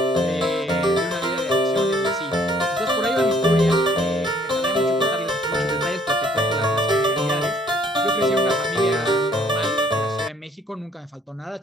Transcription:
Already playing: C3 D5
0.15 F2 C5
0.41 C4 E4
0.69 F2 A#4
0.83 G4
0.96 E4 A4
1.11 C5
1.22 C4 A#4
1.38 C5
1.49 C3 D5
1.76 G3 C5
1.93 A4
2.05 E4 A#4
2.32 F2 A4
2.49 A#4
2.60 F4 C5
2.77 E5
2.87 C4 D5
3.04 F5
3.17 C3 E5
3.31 C5
3.43 E2 D5
3.59 C5
3.70 C4 G4 A#4
3.86 D5
3.96 F2 C5
4.25 A4 A#4
4.50 C4 C5
4.64 D5
4.75 C3 E5
5.01 A3 D5
5.28 A4 C5
5.43 A#4
5.53 D2 A4
5.69 A#4
5.81 A4 C5
6.07 F4 D5
6.24 E5
6.36 A2 D5
6.52 A#4
6.62 A2 C#5
6.78 D5
6.89 G4 A4 E5
7.04 D5
7.16 D3 C5
7.29 D5
7.42 A4 E5
7.68 F4 F5
7.84 G5
7.95 D4 F5
8.08 D5
8.21 C3 E5
8.37 D5
8.50 E4 A4 C5
8.64 A4
8.76 A#2 G4
8.92 A4
9.06 D4 G4 A#4
9.32 A2 C5
9.50 D5
9.63 D4 A4 C5
9.78 D5
9.91 A2 C#5
10.19 E4 A4

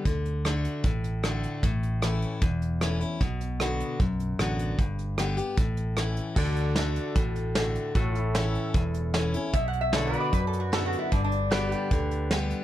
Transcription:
0.05 D2 D3, kick, closed hi-hat
0.25 closed hi-hat
0.45 D3 A3 D4 F#4, cross-stick, closed hi-hat
0.65 closed hi-hat
0.84 A1 A2, kick, closed hi-hat
1.04 closed hi-hat
1.23 D3 A3 D4 F#4, cross-stick, closed hi-hat
1.43 closed hi-hat
1.63 A1 A2, kick, closed hi-hat
1.83 closed hi-hat
2.02 E3 A3 C#4 E4, cross-stick, closed hi-hat
2.22 closed hi-hat
2.42 E1 E2, kick, closed hi-hat
2.62 closed hi-hat
2.81 E3 A3 C#4 E4, cross-stick, closed hi-hat
3.01 C#4 E4, closed hi-hat
3.21 B1 B2, kick, closed hi-hat
3.41 closed hi-hat
3.60 D3 B3 D4 F#4, cross-stick, closed hi-hat
3.80 closed hi-hat
4.00 B1 F#2, kick, closed hi-hat
4.20 closed hi-hat
4.39 A1 D3 B3 D4 F#4, cross-stick, closed hi-hat
4.59 closed hi-hat
4.79 G1 G2, kick, closed hi-hat
4.99 closed hi-hat
5.18 D3 G3 B3 G4, cross-stick, closed hi-hat
5.37 B3 G4, closed hi-hat
5.57 A1 A2, kick, closed hi-hat
5.77 closed hi-hat
5.97 E3 A3 C#4 E4, cross-stick, closed hi-hat
6.17 closed hi-hat
6.36 D2 D3 F#4 A4 D5, kick, crash
6.56 closed hi-hat
6.76 D3 A3 D4 F#4, snare, closed hi-hat
6.96 closed hi-hat
7.16 A1 A2, kick, closed hi-hat
7.36 closed hi-hat
7.55 D3 A3 D4 F#4, snare, closed hi-hat
7.75 closed hi-hat
7.95 A1 A2 F#4 A4 C#5, kick, closed hi-hat
8.15 closed hi-hat
8.20 E4
8.35 E3 A3 C#4 E4, snare, closed hi-hat
8.55 closed hi-hat
8.74 E1 E2, kick, closed hi-hat
8.94 closed hi-hat
9.14 E3 A3 C#4 E4, snare, closed hi-hat
9.34 C#4 E4, closed hi-hat
9.53 B1 B2 E5, kick, closed hi-hat
9.68 F#5
9.73 closed hi-hat
9.81 E5
9.93 D3 B3 D4 E4 F#4 A4 C#5 D5, snare, closed hi-hat
10.07 B4
10.13 D5, closed hi-hat
10.18 F#4 B4 D5
10.33 F#2 B4, kick, closed hi-hat
10.47 A4
10.53 closed hi-hat
10.60 F#4
10.72 D3 B3 D4 F#4 A4, snare, closed hi-hat
10.86 F#4
10.93 closed hi-hat
10.99 E4
11.12 G1 G2 D4, kick, closed hi-hat
11.24 D4
11.32 closed hi-hat
11.51 D3 G3 B3 F#4 G4 B4 D5, snare, closed hi-hat
11.71 G4, closed hi-hat
11.91 D2 D3, kick, closed hi-hat
12.11 closed hi-hat
12.31 D3 G3 B3 G4, snare, closed hi-hat
12.50 closed hi-hat

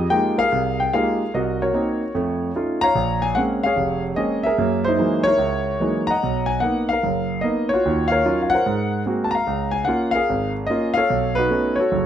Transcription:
Already playing: G4 G#4 D#5
0.10 G#3 A#3 D#4 F4 G4 G5
0.38 G#4 A#4 F5
0.52 C2
0.80 G5
0.93 G#3 A#3 D#4 F4 G4 G#4 A#4 F5
1.34 C2 F#4 A#4 D#5
1.62 F#4 A#4 C#5
1.73 A#3 C4 D#4
2.15 F2 A3
2.56 A3 C#4 D#4 F4
2.81 C#5 F5 A#5
2.95 A#1
3.22 G#5
3.35 G#3 A#3 C4 C#4 F#5
3.63 G#4 C#5 F5
3.76 F1
4.16 G#3 A#3 C4 C#4 D#5
4.43 G#4 A#4 E5
4.58 F#2 A#3
4.84 D#4 E4 C5
4.98 E3 F#3 G#3 A#3 D#4
5.24 E4 A#4 C#5
5.38 C#2
5.80 E3 F#3 G#3 A#3 D#4
6.07 D#5 F#5 A#5
6.23 B1
6.46 G#5
6.60 A#3 B3 D#4 F#5
6.89 F5
6.93 A#4
7.03 F#1
7.41 A#3 B3 D#4 D#5
7.69 C#5
7.74 F4 F#4
7.85 D#2 D#3
8.08 A#4 F5
8.12 C#5
8.25 F#3 C#4 D#4 F4
8.42 F5
8.50 F#5
8.55 A#4 C5
8.66 G#2
9.06 G#3 A#3 C4 F#4
9.24 A5
9.31 A#5
9.35 F5
9.47 C#2
9.71 G#5
9.85 A#3 C#4 F4 F#5
10.11 F5
10.15 G#4 A#4
10.29 G#1
10.66 A#3 C#4 D#5
10.71 F4
10.94 A4 C#5 F5
11.10 B1
11.35 D#4 F#4 B4
11.50 A3 B3 C#4 D#4
11.76 F#4 C#5
11.80 A4
11.92 F#1

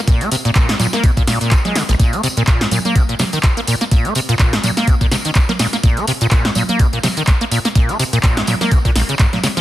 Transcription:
0.08 A#2, kick, closed hi-hat, tambourine
0.21 A#3, closed hi-hat, tambourine
0.32 C3, open hi-hat, tambourine
0.45 A#2, closed hi-hat, tambourine
0.55 A#2, kick, clap, closed hi-hat, tambourine
0.69 G#2, snare, closed hi-hat, tambourine
0.79 A#2, clap, open hi-hat, tambourine, low conga
0.93 A#3, snare, closed hi-hat, tambourine
1.04 A#2, kick, closed hi-hat, tambourine
1.17 A#2, kick, closed hi-hat, tambourine
1.27 A#2, snare, open hi-hat, tambourine
1.41 A#2, closed hi-hat, tambourine
1.51 C#3, kick, clap, closed hi-hat, tambourine
1.65 G#3, snare, closed hi-hat, tambourine, low conga
1.75 C#3, snare, open hi-hat, tambourine
1.89 A#1, snare, closed hi-hat, tambourine
1.99 A#2, kick, closed hi-hat, tambourine
2.13 A#3, closed hi-hat, tambourine
2.23 C3, open hi-hat, tambourine
2.37 A#2, closed hi-hat, tambourine
2.47 A#2, kick, clap, closed hi-hat, tambourine
2.61 G#2, snare, tambourine
2.71 A#2, open hi-hat, tambourine, low conga
2.85 A#3, closed hi-hat, tambourine, low conga
2.96 A#2, kick, closed hi-hat, tambourine
3.09 A#2, closed hi-hat, tambourine
3.19 C3, snare, open hi-hat, tambourine, low conga
3.32 D#3, closed hi-hat, tambourine
3.43 A#2, kick, clap, closed hi-hat, tambourine
3.57 A#3, closed hi-hat, tambourine
3.67 A#2, open hi-hat, tambourine
3.81 A#3, snare, closed hi-hat, tambourine
3.91 A#2, kick, closed hi-hat, tambourine
4.05 A#3, closed hi-hat, tambourine
4.15 C3, open hi-hat, tambourine
4.29 A#2, closed hi-hat, tambourine
4.39 A#2, kick, clap, closed hi-hat, tambourine
4.53 G#2, snare, closed hi-hat, tambourine
4.63 A#2, clap, open hi-hat, tambourine, low conga
4.77 A#3, snare, closed hi-hat, tambourine
4.87 A#2, kick, closed hi-hat, tambourine
5.01 A#2, kick, closed hi-hat, tambourine
5.11 C3, snare, open hi-hat, tambourine
5.25 D#3, closed hi-hat, tambourine
5.35 A#2, kick, clap, closed hi-hat, tambourine
5.49 A#3, snare, closed hi-hat, tambourine, low conga
5.59 A#2, snare, open hi-hat, tambourine
5.73 A#3, snare, closed hi-hat, tambourine
5.83 A#2, kick, closed hi-hat, tambourine
5.97 A#3, closed hi-hat, tambourine
6.07 C3, open hi-hat, tambourine
6.21 A#2, closed hi-hat, tambourine
6.31 A#2, kick, clap, closed hi-hat, tambourine
6.45 G#2, snare, tambourine
6.55 A#2, open hi-hat, tambourine, low conga
6.68 A#3, closed hi-hat, tambourine, low conga
6.79 A#2, kick, closed hi-hat, tambourine
6.93 A#2, closed hi-hat, tambourine
7.03 C3, snare, open hi-hat, tambourine, low conga
7.17 D#3, closed hi-hat, tambourine
7.27 A#2, kick, clap, closed hi-hat, tambourine
7.41 A#3, closed hi-hat, tambourine
7.51 A#2, open hi-hat, tambourine
7.65 A#3, snare, closed hi-hat, tambourine
7.75 A#2, kick, closed hi-hat, tambourine
7.89 A#3, closed hi-hat, tambourine
7.99 C3, open hi-hat, tambourine
8.13 A#2, closed hi-hat, tambourine
8.23 A#2, kick, clap, closed hi-hat, tambourine
8.37 G#2, snare, closed hi-hat, tambourine
8.47 A#2, clap, open hi-hat, tambourine, low conga
8.61 A#3, snare, closed hi-hat, tambourine, low conga
8.71 A#2, kick, closed hi-hat, tambourine
8.85 A#2, kick, closed hi-hat, tambourine
8.96 A#1, snare, open hi-hat, tambourine
9.09 C#3, closed hi-hat, tambourine
9.19 G#2, kick, clap, closed hi-hat, tambourine
9.33 A#2, snare, closed hi-hat, tambourine, low conga
9.43 C#3, snare, open hi-hat, tambourine
9.57 F3, snare, closed hi-hat, tambourine

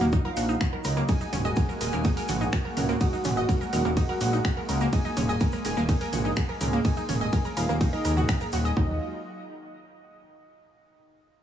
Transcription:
Already playing: F#3 D#4 F#4 F#5
0.01 D#1 A#3 A#4, shaker
0.12 D#4 D#5, kick, shaker
0.25 F4 A#4 F5 A#5
0.37 A#1 F#4 F#5, open hi-hat, shaker
0.49 D#4 D#5, shaker
0.61 F#4 F#5, finger snap, kick, shaker
0.73 A#4 A#5
0.84 C#2 A#4 A#5, open hi-hat, shaker
0.97 A#3 A#4, shaker
1.08 G#3 A#3 D#4 F#4 G#4 D#5 G#5, kick, ride, shaker
1.21 D#4 D#5, shaker
1.33 D#1 C#4 C#5, mid tom, open hi-hat, shaker
1.45 G#4 D#5 G#5 D#6, shaker
1.56 A#4 A#5, kick, ride, shaker
1.69 A#4 A#5, shaker
1.81 D#1 G#4 A#4 G#5 A#5, open hi-hat, shaker
1.92 D#1 A#3 A#4, shaker
2.04 D#4 D#5, kick, ride, shaker
2.17 G#4 A#4 G#5 A#5, open hi-hat
2.28 A#1 F#4 F#5, mid tom, open hi-hat, shaker
2.41 D#4 D#5, shaker
2.53 F#4 F#5, finger snap, kick, ride, shaker
2.65 A#4 A#5
2.77 C#2 A#4 A#5, mid tom, open hi-hat, shaker
2.89 A#3 A#4, shaker
3.01 D#4 F#4 D#5 F#5, kick, ride, shaker
3.13 D#4 D#5, shaker
3.24 D#1 C#4 C#5, mid tom, open hi-hat, shaker
3.37 F#4 D#5 F#5 D#6, shaker
3.49 A#4 A#5, kick, ride, shaker
3.61 A#4 A#5, shaker
3.73 D#1 F#4 A#4 F#5 A#5, open hi-hat, shaker
3.85 D#1 A#3 A#4, shaker
3.97 D#4 D#5, kick, ride, shaker
4.09 F#4 A#4 F#5 A#5
4.21 A#1 F#4 F#5, open hi-hat, shaker
4.33 D#4 D#5, shaker
4.45 F#4 F#5, finger snap, kick, ride, shaker
4.57 A#4 A#5
4.69 C#2 A#4 A#5, open hi-hat, shaker
4.81 A#3 A#4, shaker
4.93 D#4 G#4 D#5 G#5, kick, ride, shaker
5.05 D#4 D#5, shaker
5.17 D#1 C#4 C#5, mid tom, open hi-hat, shaker
5.29 G#4 D#5 G#5 D#6, shaker
5.40 A#4 A#5, kick, ride, shaker
5.52 A#4 A#5, shaker
5.65 D#1 G#4 A#4 G#5 A#5, open hi-hat, shaker
5.77 D#1 A#3 A#4, shaker
5.89 D#4 D#5, kick, ride, shaker
6.01 G#4 A#4 G#5 A#5, open hi-hat
6.13 A#1 F#4 F#5, mid tom, open hi-hat, shaker
6.25 D#4 D#5, shaker
6.36 F#4 F#5, finger snap, kick, ride, shaker
6.49 A#4 A#5
6.61 C#2 A#4 A#5, mid tom, open hi-hat, shaker
6.73 A#3 A#4, shaker
6.85 D#4 G#4 D#5 G#5, kick, ride, shaker
6.97 D#4 D#5, shaker
7.09 D#1 C#4 C#5, mid tom, open hi-hat, shaker
7.20 G#4 D#5 G#5 D#6, shaker
7.33 A#4 A#5, kick, ride, shaker
7.45 A#4 A#5, shaker
7.57 D#1 F4 A#4 F5 A#5, open hi-hat, shaker
7.69 D#1 A#3 A#4, shaker
7.81 D#4 D#5, kick, ride, shaker
7.93 D#4 A#4 D#5 A#5
8.05 D#2 A#4 A#5, open hi-hat, shaker
8.17 F#4 F#5, mid tom, shaker
8.29 A#4 A#5, finger snap, kick, open hi-hat, ride, shaker
8.40 A#4 A#5, shaker
8.52 D#1 F#4 F#5, open hi-hat, shaker
8.65 D#5 D#6, shaker
8.77 D#1 F#3 D#4 F4 D#5, kick

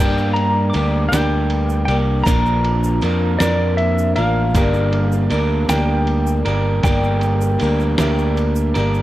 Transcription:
Already playing: G2 D4 G5
0.00 G2 D3 G3 A#3 D4 G4 A#4 D5
0.18 shaker
0.34 A#5, ride
0.70 G3 D6
0.74 D2 A#3 D4 G4, ride
1.09 D2 D4 G4 G5
1.13 G2 D3 G3 A#3 D4 G4 A#4 D5, snare, ride, shaker
1.50 ride
1.69 shaker
1.85 C2 D4 G4 G5, ride
1.90 G3 A#3
2.24 A#1 A#2 D3 F3 A#3 D4 F4 A#4 D5 A#5, kick, ride, shaker
2.46 shaker
2.64 ride
2.84 shaker
3.01 F2 F3 A#3 D4 A#4, ride
3.39 F2 D3 F3 A#3 D4 F4 A#4 D5, snare, ride, shaker
3.43 A#2 D5
3.77 E5, ride
3.98 shaker
4.16 A1 F3 A#3 D4 A#4 F5, ride
4.54 G1 G2 D3 G3 A#3 D4 G4 A#4 D5, kick, ride, shaker
4.74 shaker
4.93 ride
5.12 shaker
5.30 D2 G3 A#3 D4 G4 A#4, ride
5.68 D2 G2 D3 G3 A#3 D4 G4 A#4 D5 G5, snare, ride, shaker
6.07 ride
6.27 shaker
6.45 G1 G3 A#3 D4 G4 A#4, ride
6.83 G1 G2 D3 G3 A#3 D4 G4 A#4 D5 G5, kick, ride, shaker
7.04 shaker
7.21 ride, shaker
7.41 shaker
7.60 D2 G3 A#3 D4 A#4, ride
7.64 G4
7.80 shaker
7.98 D2 D3 G3 A#3 D4 G4 A#4 E5, snare, ride, shaker
8.02 G2
8.18 shaker
8.37 ride, shaker
8.56 shaker
8.74 G1 A#3 D4 G4 A#4, ride, shaker
8.79 G3
8.94 shaker

